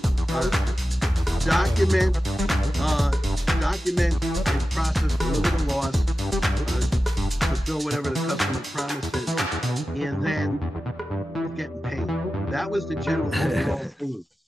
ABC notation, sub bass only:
X:1
M:4/4
L:1/16
Q:"Swing 16ths" 1/4=122
K:Em
V:1 name="Sub bass" clef=bass
E,,, z2 E,,, z2 B,,,2 E,,2 E,,,3 E,,3 | E,,, z2 E,,, z2 B,,,2 E,,, z E,,,3 E,,, z2 | E,,, z2 E,,, z2 B,,,2 E,,, z E,,,3 E,,, z2 | E,,, z2 E,,, z2 B,,,2 E,,, z E,,,3 E,,, z2 |
z16 | z16 | z16 |]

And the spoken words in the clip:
Uh, d- document uh, document in process, deliver the loss, uh, fulfill whatever the customer promises and then getting paid. That was the general overall theme.